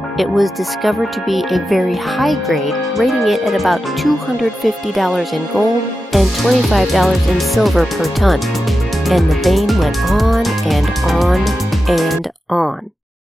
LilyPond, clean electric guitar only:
\new Staff \with { instrumentName = "Clean electric guitar" } { \time 4/4 \key bes \dorian \tempo 4 = 118 << { r1 | r1 | r1 | r1 |
r4. aes''8 g''4 f''8 des''8 | r1 | } \\ { <des' aes' bes'>16 r4 <des' aes' bes'>16 r8 <des' aes' bes'>8 r16 <des' aes' bes'>16 r4 | <c' g' aes'>16 r4 <c' g' aes'>16 r8 <c' g' aes'>8 r16 <c' g' aes'>16 r8 <des' f' c''>8 | r1 | r8 <des' f' aes' bes'>16 r8 <des' f' aes' bes'>8 r8 <des' f' aes' bes'>8 r8 <des' f' aes' bes'>8. |
r8 <des' f' aes' bes'>16 r8 <des' f' aes' bes'>8 r8 <des' f' aes' bes'>8 r8 <des' f' aes' bes'>8. | r8 <ees' g' aes' c''>16 r8 <ees' g' aes' c''>8 r8 <ees' g' aes' c''>8 r8 <ees' g' aes' c''>16 <des' f' aes' c''>8 | } >> }